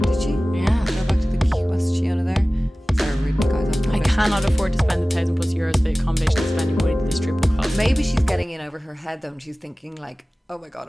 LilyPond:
<<
  \new Staff \with { instrumentName = "Felt piano" } { \time 4/4 \key f \minor \tempo 4 = 142 <aes c' f' g' c''>1~ | <aes c' f' g' c''>1 | <aes c' f' g' c''>1~ | <aes c' f' g' c''>2. <aes c' f' g' c''>4 |
<aes c' f' g' c''>1 | }
  \new Staff \with { instrumentName = "808-style bass" } { \clef bass \time 4/4 \key f \minor f,,8. f,8. f,,4 f,,8. f,,16 f,8~ | f,4. f,,8. r8 f,,8 aes,,8. | f,,4. f,,8 aes,,16 f,,16 f,,8. f,16 f,8~ | f,4. f,,4~ f,,16 f,4~ f,16 |
f,,8. f,8. f,,4 f,,8. f,,16 f,8 | }
  \new DrumStaff \with { instrumentName = "Drums" } \drummode { \time 4/4 bd4 r8 bd8 <hc sn>8 bd8 r16 bd8. | r4 r8 bd8 r8. bd16 <hc sn>4 | <hh bd>8. hh16 r8 <hh bd>8 <hc hh sn>32 hh32 hh32 hh32 bd16 hh16 r16 bd16 hh8 | hh8. hh16 r8 <hh bd>8 hh8 hh16 <hh bd>16 <hc sn>8 hh8 |
<hh bd>8. hh16 r8 <hh bd>8 <hc hh sn>32 hh32 hh32 hh32 bd16 hh16 r16 bd16 hh8 | }
>>